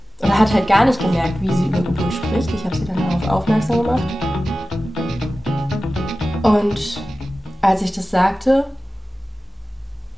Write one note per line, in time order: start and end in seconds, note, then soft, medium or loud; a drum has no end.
0.25 0.55 C#2 loud
0.25 0.32 E3 medium
0.25 0.40 E3 medium
0.25 0.40 B3 medium
0.25 0.40 C#4 medium
0.25 0.40 G#4 medium
0.25 cajon bass medium
0.25 shekere medium
0.38 0.51 F#3 medium
0.38 cajon bass medium
0.38 high conga medium
0.50 0.65 E3 medium
0.50 0.65 B3 medium
0.50 0.65 C#4 medium
0.50 0.65 G#4 medium
0.50 cajon slap medium
0.50 high conga medium
0.50 shekere medium
0.62 muted fingered electric bass stroke soft
0.62 cajon slap soft
0.62 shekere soft
0.75 0.85 B1 medium
0.75 0.88 E3 medium
0.75 cajon slap soft
0.75 shekere medium
0.88 high conga medium
1.00 1.14 E3 medium
1.00 1.13 E3 medium
1.00 1.15 B3 medium
1.00 1.15 C#4 medium
1.00 1.15 G#4 medium
1.00 muted fingered electric bass stroke soft
1.00 cajon slap soft
1.00 high conga medium
1.00 low conga medium
1.00 shekere soft
1.12 1.43 B1 medium
1.12 shekere medium
1.24 1.38 D#3 medium
1.24 cajon bass medium
1.24 cajon slap soft
1.24 low conga medium
1.24 shekere medium
1.37 cajon slap soft
1.49 1.79 C#3 medium
1.49 1.62 E3 medium
1.49 1.64 E3 medium
1.49 1.64 C#4 medium
1.49 1.65 G#4 medium
1.49 muted clean electric guitar stroke medium
1.49 cajon slap soft
1.49 high conga medium
1.49 shekere soft
1.62 cajon bass medium
1.62 shekere soft
1.73 1.80 G#3 medium
1.73 cajon slap soft
1.73 high conga medium
1.73 low conga medium
1.73 shekere medium
1.86 2.07 C#2 medium
1.86 1.93 E3 medium
1.98 2.11 E3 medium
1.98 2.12 F#3 medium
1.98 2.11 B3 medium
1.98 2.10 C#4 medium
1.98 2.10 G#4 medium
1.98 cajon bass medium
1.98 low conga medium
1.98 shekere medium
2.10 2.22 B3 soft
2.10 2.22 C#4 medium
2.10 2.23 G#4 medium
2.10 cajon slap soft
2.10 high conga medium
2.10 shekere medium
2.22 2.53 D#2 loud
2.22 2.30 D#3 medium
2.22 2.38 A#3 medium
2.22 2.38 C#4 medium
2.22 2.38 F#4 medium
2.22 cajon bass medium
2.22 shekere medium
2.35 2.49 E3 medium
2.35 high conga medium
2.48 2.63 A#3 medium
2.48 2.63 C#4 medium
2.48 2.64 F#4 medium
2.48 cajon slap medium
2.48 high conga loud
2.48 shekere medium
2.60 muted fingered electric bass stroke soft
2.60 cajon slap soft
2.60 shekere soft
2.72 2.84 C#2 medium
2.72 2.86 D#3 medium
2.72 cajon slap soft
2.72 shekere medium
2.86 cajon slap soft
2.97 3.11 D#3 medium
2.97 3.13 A#3 medium
2.97 3.13 C#4 medium
2.97 3.13 F#4 medium
2.97 muted fingered electric bass stroke soft
2.97 cajon bass medium
2.97 high conga medium
2.97 low conga medium
2.97 shekere soft
3.10 3.41 C#2 medium
3.10 cajon slap soft
3.10 shekere medium
3.22 3.36 C#3 medium
3.22 cajon bass medium
3.22 low conga medium
3.22 shekere medium
3.47 3.61 D#3 medium
3.47 3.78 D#3 medium
3.47 3.62 A#3 medium
3.47 3.63 C#4 medium
3.47 3.63 F#4 medium
3.47 high conga medium
3.47 shekere soft
3.60 cajon bass medium
3.60 shekere soft
3.72 3.80 F#3 medium
3.72 cajon slap soft
3.72 high conga medium
3.72 low conga medium
3.72 shekere medium
3.84 4.05 D#2 medium
3.84 3.92 D#3 medium
3.84 cajon slap soft
3.97 4.11 F#3 medium
3.97 4.10 A#3 medium
3.97 4.09 C#4 medium
3.97 4.08 F#4 medium
3.97 cajon bass medium
3.97 low conga medium
3.97 shekere medium
4.09 4.20 C#4 soft
4.09 4.21 F#4 medium
4.09 cajon slap soft
4.09 high conga medium
4.09 shekere medium
4.21 4.52 C#2 loud
4.21 4.37 E3 medium
4.21 4.29 E3 medium
4.21 4.37 B3 medium
4.21 4.37 C#4 medium
4.21 4.37 G#4 medium
4.21 cajon bass medium
4.21 shekere medium
4.34 4.48 F#3 medium
4.34 cajon bass medium
4.46 4.62 E3 medium
4.46 4.62 B3 medium
4.46 4.62 C#4 medium
4.46 4.63 G#4 medium
4.46 cajon slap medium
4.46 high conga medium
4.46 shekere medium
4.58 muted fingered electric bass stroke soft
4.58 cajon slap soft
4.58 shekere soft
4.71 4.82 B1 medium
4.71 4.85 E3 medium
4.71 cajon slap soft
4.71 shekere medium
4.85 high conga medium
4.96 5.12 E3 medium
4.96 5.10 E3 medium
4.96 5.12 B3 medium
4.96 5.12 C#4 medium
4.96 5.12 G#4 medium
4.96 muted fingered electric bass stroke soft
4.96 cajon slap soft
4.96 high conga medium
4.96 low conga medium
4.96 shekere soft
5.09 5.39 B1 medium
5.09 shekere medium
5.21 5.35 D#3 medium
5.21 cajon bass medium
5.21 cajon slap soft
5.21 low conga medium
5.21 shekere medium
5.34 cajon slap soft
5.45 5.77 C#3 medium
5.45 5.61 E3 medium
5.45 5.60 E3 medium
5.45 5.62 B3 medium
5.45 5.62 C#4 medium
5.45 5.62 G#4 medium
5.45 cajon slap soft
5.45 high conga medium
5.45 shekere soft
5.57 cajon bass medium
5.57 shekere soft
5.70 5.78 G#3 medium
5.70 high conga medium
5.70 low conga medium
5.70 shekere medium
5.83 6.04 C#2 medium
5.83 5.90 E3 medium
5.83 cajon slap soft
5.95 6.11 E3 medium
5.95 6.10 F#3 medium
5.95 6.11 B3 medium
5.95 6.11 C#4 medium
5.95 6.12 G#4 medium
5.95 cajon bass medium
5.95 low conga medium
5.95 shekere medium
6.08 cajon slap soft
6.08 high conga medium
6.08 shekere medium
6.21 6.51 D#2 loud
6.21 6.28 D#3 medium
6.21 6.36 A#3 medium
6.21 6.36 C#4 medium
6.21 6.36 F#4 medium
6.21 cajon bass medium
6.21 shekere medium
6.34 6.47 E3 medium
6.34 high conga medium
6.45 6.58 A#3 medium
6.45 6.57 C#4 medium
6.45 6.56 F#4 medium
6.45 cajon slap medium
6.45 high conga loud
6.45 shekere medium
6.57 6.73 C#4 soft
6.57 6.73 F#4 soft
6.57 muted fingered electric bass stroke soft
6.57 cajon slap soft
6.57 shekere soft
6.70 6.81 C#2 medium
6.70 6.85 D#3 medium
6.70 cajon slap soft
6.70 shekere medium
6.84 cajon slap soft
6.84 high conga medium
6.94 7.10 D#3 medium
6.94 7.10 A#3 medium
6.94 7.11 C#4 medium
6.94 7.11 F#4 medium
6.94 muted fingered electric bass stroke soft
6.94 cajon bass medium
6.94 high conga medium
6.94 low conga medium
6.94 shekere soft
7.07 7.38 C#2 medium
7.07 shekere medium
7.21 7.34 C#3 medium
7.21 cajon bass medium
7.21 low conga medium
7.21 shekere medium
7.45 7.75 D#3 medium
7.45 7.59 D#3 medium
7.45 7.60 A#3 medium
7.45 7.61 C#4 medium
7.45 7.61 F#4 medium
7.45 cajon slap soft
7.45 high conga medium
7.45 shekere soft
7.58 cajon bass medium
7.58 shekere soft
7.71 7.77 F#3 medium
7.71 cajon bass soft
7.71 cajon slap soft
7.71 high conga medium
7.71 low conga medium
7.71 shekere medium
7.82 8.03 D#2 medium
7.82 7.89 D#3 medium
7.82 cajon slap soft
7.95 8.09 F#3 medium
7.95 8.08 A#3 medium
7.95 8.07 F#4 medium
7.95 muted clean electric guitar stroke medium
7.95 cajon slap medium
7.95 low conga medium
7.95 shekere medium
8.08 8.21 C#4 soft
8.08 8.20 F#4 medium
8.08 cajon bass medium
8.08 high conga medium
8.08 shekere medium